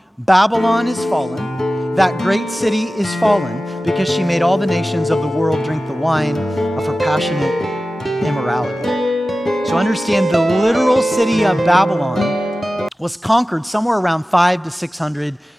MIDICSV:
0, 0, Header, 1, 4, 480
1, 0, Start_track
1, 0, Key_signature, -1, "major"
1, 0, Tempo, 414938
1, 624, Time_signature, 4, 2, 24, 8
1, 14905, End_track
2, 0, Start_track
2, 0, Title_t, "Nylon-string guitar"
2, 0, Program_c, 0, 24
2, 7856, Note_on_c, 0, 69, 71
2, 8085, Note_off_c, 0, 69, 0
2, 8101, Note_on_c, 0, 72, 85
2, 8575, Note_off_c, 0, 72, 0
2, 8580, Note_on_c, 0, 70, 76
2, 8785, Note_off_c, 0, 70, 0
2, 8836, Note_on_c, 0, 69, 80
2, 9302, Note_off_c, 0, 69, 0
2, 9318, Note_on_c, 0, 67, 78
2, 9515, Note_off_c, 0, 67, 0
2, 9543, Note_on_c, 0, 69, 81
2, 10196, Note_off_c, 0, 69, 0
2, 10271, Note_on_c, 0, 71, 84
2, 10739, Note_off_c, 0, 71, 0
2, 10745, Note_on_c, 0, 73, 89
2, 11171, Note_off_c, 0, 73, 0
2, 11714, Note_on_c, 0, 72, 88
2, 11933, Note_off_c, 0, 72, 0
2, 11962, Note_on_c, 0, 76, 101
2, 12425, Note_off_c, 0, 76, 0
2, 12432, Note_on_c, 0, 74, 87
2, 12631, Note_off_c, 0, 74, 0
2, 12678, Note_on_c, 0, 72, 87
2, 13144, Note_off_c, 0, 72, 0
2, 13169, Note_on_c, 0, 70, 81
2, 13361, Note_off_c, 0, 70, 0
2, 13402, Note_on_c, 0, 72, 78
2, 14113, Note_off_c, 0, 72, 0
2, 14129, Note_on_c, 0, 74, 80
2, 14589, Note_off_c, 0, 74, 0
2, 14605, Note_on_c, 0, 75, 81
2, 14905, Note_off_c, 0, 75, 0
2, 14905, End_track
3, 0, Start_track
3, 0, Title_t, "Grand piano"
3, 0, Program_c, 1, 0
3, 8274, Note_on_c, 1, 65, 43
3, 8298, Note_on_c, 1, 69, 41
3, 8320, Note_on_c, 1, 74, 43
3, 8347, Note_on_c, 1, 79, 46
3, 8536, Control_c, 1, 64, 127
3, 10168, Note_off_c, 1, 65, 0
3, 10181, Note_off_c, 1, 69, 0
3, 10192, Note_off_c, 1, 74, 0
3, 10195, Note_on_c, 1, 62, 45
3, 10206, Note_off_c, 1, 79, 0
3, 10218, Note_on_c, 1, 71, 42
3, 10237, Control_c, 1, 64, 0
3, 10244, Note_on_c, 1, 73, 42
3, 10265, Note_on_c, 1, 81, 49
3, 10415, Control_c, 1, 64, 127
3, 11133, Note_off_c, 1, 62, 0
3, 11150, Note_on_c, 1, 62, 50
3, 11160, Note_off_c, 1, 71, 0
3, 11173, Note_off_c, 1, 73, 0
3, 11180, Note_on_c, 1, 70, 44
3, 11184, Note_off_c, 1, 81, 0
3, 11195, Control_c, 1, 64, 0
3, 11196, Note_on_c, 1, 72, 45
3, 11217, Note_on_c, 1, 80, 57
3, 11411, Control_c, 1, 64, 127
3, 12101, Note_on_c, 1, 64, 47
3, 12106, Note_off_c, 1, 62, 0
3, 12121, Note_off_c, 1, 70, 0
3, 12125, Note_on_c, 1, 69, 44
3, 12129, Note_off_c, 1, 72, 0
3, 12140, Note_off_c, 1, 80, 0
3, 12149, Note_on_c, 1, 72, 41
3, 12157, Control_c, 1, 64, 0
3, 12171, Note_on_c, 1, 79, 51
3, 12390, Control_c, 1, 64, 127
3, 14003, Note_off_c, 1, 64, 0
3, 14016, Note_off_c, 1, 69, 0
3, 14020, Note_on_c, 1, 63, 44
3, 14028, Note_off_c, 1, 72, 0
3, 14039, Note_off_c, 1, 79, 0
3, 14039, Note_on_c, 1, 68, 41
3, 14071, Note_on_c, 1, 72, 43
3, 14075, Control_c, 1, 64, 0
3, 14091, Note_on_c, 1, 78, 51
3, 14293, Control_c, 1, 64, 127
3, 14905, Note_off_c, 1, 63, 0
3, 14905, Note_off_c, 1, 68, 0
3, 14905, Note_off_c, 1, 72, 0
3, 14905, Note_off_c, 1, 78, 0
3, 14905, End_track
4, 0, Start_track
4, 0, Title_t, "Nylon-string guitar"
4, 0, Program_c, 2, 24
4, 627, Note_on_c, 2, 53, 60
4, 633, Note_on_c, 2, 60, 53
4, 639, Note_on_c, 2, 64, 50
4, 642, Note_on_c, 2, 69, 57
4, 1070, Note_off_c, 2, 60, 0
4, 1073, Note_off_c, 2, 64, 0
4, 1073, Note_off_c, 2, 69, 0
4, 1112, Note_on_c, 2, 60, 46
4, 1117, Note_on_c, 2, 64, 45
4, 1124, Note_on_c, 2, 69, 49
4, 1561, Note_off_c, 2, 53, 0
4, 1586, Note_on_c, 2, 48, 59
4, 1791, Note_off_c, 2, 60, 0
4, 1791, Note_off_c, 2, 64, 0
4, 1792, Note_off_c, 2, 69, 0
4, 1827, Note_on_c, 2, 60, 53
4, 1839, Note_on_c, 2, 64, 58
4, 1842, Note_on_c, 2, 69, 65
4, 2269, Note_off_c, 2, 60, 0
4, 2270, Note_off_c, 2, 69, 0
4, 2271, Note_off_c, 2, 64, 0
4, 2301, Note_on_c, 2, 62, 54
4, 2308, Note_on_c, 2, 69, 51
4, 2315, Note_on_c, 2, 72, 57
4, 2521, Note_off_c, 2, 48, 0
4, 2536, Note_on_c, 2, 58, 65
4, 2983, Note_off_c, 2, 62, 0
4, 2987, Note_off_c, 2, 69, 0
4, 2990, Note_off_c, 2, 72, 0
4, 3010, Note_on_c, 2, 62, 49
4, 3018, Note_on_c, 2, 69, 47
4, 3029, Note_on_c, 2, 72, 50
4, 3475, Note_off_c, 2, 58, 0
4, 3516, Note_on_c, 2, 53, 66
4, 3698, Note_off_c, 2, 62, 0
4, 3702, Note_off_c, 2, 69, 0
4, 3707, Note_off_c, 2, 72, 0
4, 3751, Note_on_c, 2, 62, 58
4, 3756, Note_on_c, 2, 69, 58
4, 3763, Note_on_c, 2, 72, 64
4, 4428, Note_off_c, 2, 62, 0
4, 4431, Note_off_c, 2, 69, 0
4, 4434, Note_off_c, 2, 72, 0
4, 4445, Note_off_c, 2, 53, 0
4, 4477, Note_on_c, 2, 50, 63
4, 4478, Note_on_c, 2, 65, 55
4, 4480, Note_on_c, 2, 60, 52
4, 4488, Note_on_c, 2, 69, 55
4, 4610, Note_off_c, 2, 65, 0
4, 4613, Note_off_c, 2, 60, 0
4, 4615, Note_off_c, 2, 69, 0
4, 4717, Note_on_c, 2, 60, 59
4, 4726, Note_on_c, 2, 65, 58
4, 4728, Note_on_c, 2, 69, 59
4, 5392, Note_off_c, 2, 60, 0
4, 5394, Note_off_c, 2, 65, 0
4, 5396, Note_off_c, 2, 69, 0
4, 5406, Note_off_c, 2, 50, 0
4, 5417, Note_on_c, 2, 45, 62
4, 5419, Note_on_c, 2, 60, 51
4, 5422, Note_on_c, 2, 65, 49
4, 5423, Note_on_c, 2, 69, 55
4, 5861, Note_off_c, 2, 60, 0
4, 5864, Note_off_c, 2, 65, 0
4, 5864, Note_off_c, 2, 69, 0
4, 5903, Note_on_c, 2, 60, 49
4, 5907, Note_on_c, 2, 65, 49
4, 5913, Note_on_c, 2, 69, 53
4, 6212, Note_off_c, 2, 60, 0
4, 6214, Note_off_c, 2, 65, 0
4, 6216, Note_off_c, 2, 69, 0
4, 6355, Note_off_c, 2, 45, 0
4, 6385, Note_on_c, 2, 48, 62
4, 6388, Note_on_c, 2, 58, 51
4, 6394, Note_on_c, 2, 69, 52
4, 6396, Note_on_c, 2, 64, 51
4, 7065, Note_off_c, 2, 58, 0
4, 7069, Note_off_c, 2, 69, 0
4, 7071, Note_off_c, 2, 64, 0
4, 7111, Note_on_c, 2, 58, 54
4, 7119, Note_on_c, 2, 64, 52
4, 7120, Note_on_c, 2, 69, 55
4, 7320, Note_off_c, 2, 48, 0
4, 7348, Note_on_c, 2, 43, 62
4, 7548, Note_off_c, 2, 58, 0
4, 7551, Note_off_c, 2, 69, 0
4, 7553, Note_off_c, 2, 64, 0
4, 7592, Note_on_c, 2, 58, 56
4, 7597, Note_on_c, 2, 64, 57
4, 7601, Note_on_c, 2, 69, 60
4, 8280, Note_off_c, 2, 43, 0
4, 8281, Note_off_c, 2, 58, 0
4, 8285, Note_on_c, 2, 57, 54
4, 8290, Note_off_c, 2, 64, 0
4, 8291, Note_off_c, 2, 69, 0
4, 8291, Note_on_c, 2, 53, 66
4, 8299, Note_on_c, 2, 62, 55
4, 8302, Note_on_c, 2, 67, 56
4, 8602, Note_off_c, 2, 57, 0
4, 8610, Note_off_c, 2, 62, 0
4, 8610, Note_off_c, 2, 67, 0
4, 8784, Note_on_c, 2, 57, 53
4, 8792, Note_on_c, 2, 62, 55
4, 8800, Note_on_c, 2, 67, 58
4, 9232, Note_off_c, 2, 53, 0
4, 9255, Note_on_c, 2, 48, 64
4, 9259, Note_off_c, 2, 57, 0
4, 9264, Note_off_c, 2, 62, 0
4, 9265, Note_off_c, 2, 67, 0
4, 9498, Note_on_c, 2, 57, 60
4, 9505, Note_on_c, 2, 62, 57
4, 9505, Note_on_c, 2, 67, 62
4, 9942, Note_off_c, 2, 57, 0
4, 9943, Note_off_c, 2, 62, 0
4, 9944, Note_off_c, 2, 67, 0
4, 9973, Note_on_c, 2, 62, 56
4, 9980, Note_on_c, 2, 69, 53
4, 9990, Note_on_c, 2, 73, 68
4, 10194, Note_off_c, 2, 48, 0
4, 10223, Note_on_c, 2, 59, 69
4, 10898, Note_off_c, 2, 62, 0
4, 10903, Note_off_c, 2, 69, 0
4, 10905, Note_off_c, 2, 73, 0
4, 10935, Note_on_c, 2, 62, 58
4, 10941, Note_on_c, 2, 68, 55
4, 10950, Note_on_c, 2, 72, 64
4, 11158, Note_off_c, 2, 59, 0
4, 11193, Note_on_c, 2, 58, 66
4, 11620, Note_off_c, 2, 62, 0
4, 11622, Note_off_c, 2, 68, 0
4, 11627, Note_off_c, 2, 72, 0
4, 11662, Note_on_c, 2, 62, 51
4, 11666, Note_on_c, 2, 68, 50
4, 11666, Note_on_c, 2, 72, 59
4, 11984, Note_off_c, 2, 72, 0
4, 11985, Note_off_c, 2, 62, 0
4, 11985, Note_off_c, 2, 68, 0
4, 12123, Note_off_c, 2, 58, 0
4, 12139, Note_on_c, 2, 57, 68
4, 12140, Note_on_c, 2, 64, 56
4, 12141, Note_on_c, 2, 72, 61
4, 12142, Note_on_c, 2, 67, 55
4, 12822, Note_off_c, 2, 64, 0
4, 12822, Note_off_c, 2, 72, 0
4, 12823, Note_off_c, 2, 67, 0
4, 12856, Note_on_c, 2, 64, 61
4, 12863, Note_on_c, 2, 67, 55
4, 12870, Note_on_c, 2, 72, 68
4, 13077, Note_off_c, 2, 57, 0
4, 13094, Note_on_c, 2, 52, 65
4, 13540, Note_off_c, 2, 64, 0
4, 13544, Note_off_c, 2, 67, 0
4, 13547, Note_off_c, 2, 72, 0
4, 13581, Note_on_c, 2, 64, 49
4, 13586, Note_on_c, 2, 67, 47
4, 13590, Note_on_c, 2, 72, 54
4, 13891, Note_off_c, 2, 64, 0
4, 13893, Note_off_c, 2, 67, 0
4, 13894, Note_off_c, 2, 72, 0
4, 14035, Note_off_c, 2, 52, 0
4, 14062, Note_on_c, 2, 62, 54
4, 14063, Note_on_c, 2, 56, 66
4, 14069, Note_on_c, 2, 66, 59
4, 14079, Note_on_c, 2, 72, 65
4, 14539, Note_off_c, 2, 62, 0
4, 14543, Note_off_c, 2, 66, 0
4, 14548, Note_off_c, 2, 72, 0
4, 14786, Note_on_c, 2, 62, 59
4, 14791, Note_on_c, 2, 66, 61
4, 14797, Note_on_c, 2, 72, 66
4, 14905, Note_off_c, 2, 56, 0
4, 14905, Note_off_c, 2, 62, 0
4, 14905, Note_off_c, 2, 66, 0
4, 14905, Note_off_c, 2, 72, 0
4, 14905, End_track
0, 0, End_of_file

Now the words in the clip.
Babylon is fallen, that great city is fallen, because she made all the nations of the world drink the wine of her passionate immorality. So understand the literal city of Babylon was conquered somewhere around 5 to 600